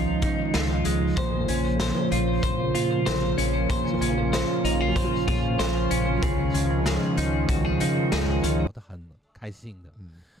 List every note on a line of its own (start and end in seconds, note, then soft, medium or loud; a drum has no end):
0.00 0.24 C#2 medium
0.00 1.17 C#3 medium
0.00 1.13 D#3 medium
0.00 6.18 F3 medium
0.00 0.84 G#3 medium
0.00 1.13 G#3 medium
0.00 1.13 C#4 medium
0.00 0.21 D#4 medium
0.00 1.15 D#4 medium
0.00 0.54 F4 medium
0.22 0.50 C#3 medium
0.22 1.23 D#4 medium
0.22 kick medium
0.22 closed hi-hat soft
0.54 0.82 C#2 medium
0.54 2.11 F4 medium
0.54 snare loud
0.54 closed hi-hat medium
0.85 1.13 C#2 medium
0.85 1.23 G#3 soft
0.85 closed hi-hat medium
1.17 1.45 A#1 medium
1.17 3.68 A#2 medium
1.17 6.18 C#3 medium
1.17 6.19 A#3 medium
1.17 8.67 F4 medium
1.17 1.79 C5 medium
1.17 3.68 C5 medium
1.17 kick loud
1.17 closed hi-hat medium
1.48 1.90 A#1 medium
1.48 3.37 C#4 soft
1.48 closed hi-hat soft
1.80 2.42 C5 medium
1.80 snare loud
1.80 closed hi-hat medium
2.12 2.40 A#1 medium
2.12 2.74 F4 medium
2.12 closed hi-hat medium
2.43 2.71 A#1 medium
2.43 3.05 C5 medium
2.43 kick medium
2.43 closed hi-hat medium
2.75 3.08 A#2 medium
2.75 4.64 F4 medium
2.75 closed hi-hat soft
3.06 3.34 A#1 medium
3.06 3.69 C5 medium
3.06 snare loud
3.06 closed hi-hat medium
3.38 3.66 A#1 medium
3.38 4.01 C#4 medium
3.38 closed hi-hat medium
3.70 3.97 A#1 loud
3.70 6.22 A#2 medium
3.70 8.67 C#4 medium
3.70 4.32 C5 medium
3.70 kick medium
3.70 closed hi-hat medium
4.01 4.43 A#1 medium
4.01 5.90 C#4 medium
4.01 closed hi-hat soft
4.33 4.95 C5 medium
4.33 snare medium
4.33 closed hi-hat medium
4.64 4.92 A#1 medium
4.64 4.81 D#4 medium
4.64 closed hi-hat soft
4.81 5.26 F4 medium
4.96 5.24 A#1 loud
4.96 5.58 C5 medium
4.96 kick medium
4.96 closed hi-hat medium
5.28 5.56 A#2 medium
5.28 6.23 F4 medium
5.28 kick medium
5.28 closed hi-hat soft
5.59 5.87 A#1 medium
5.59 6.29 C5 medium
5.59 snare loud
5.59 closed hi-hat medium
5.91 6.19 A#1 medium
5.91 6.54 C#4 medium
5.91 closed hi-hat medium
6.22 6.50 C#2 medium
6.22 8.67 C#3 medium
6.22 8.67 D#3 medium
6.22 8.67 F3 medium
6.22 8.67 G#3 medium
6.22 6.86 G#4 medium
6.22 kick loud
6.22 closed hi-hat medium
6.54 6.96 C#2 medium
6.54 8.42 C#4 medium
6.54 closed hi-hat soft
6.86 7.48 G#4 medium
6.86 snare loud
6.86 closed hi-hat medium
7.17 7.45 C#2 medium
7.17 7.80 D#4 medium
7.17 closed hi-hat medium
7.49 7.77 C#2 medium
7.49 7.65 F#4 medium
7.49 kick medium
7.49 closed hi-hat medium
7.65 8.11 G#4 soft
7.80 8.08 C#3 medium
7.80 8.67 D#4 medium
7.80 closed hi-hat soft
8.12 8.40 C#2 medium
8.12 8.67 G#4 medium
8.12 snare loud
8.12 closed hi-hat medium
8.44 8.67 C#2 medium
8.44 8.67 C#4 medium
8.44 closed hi-hat medium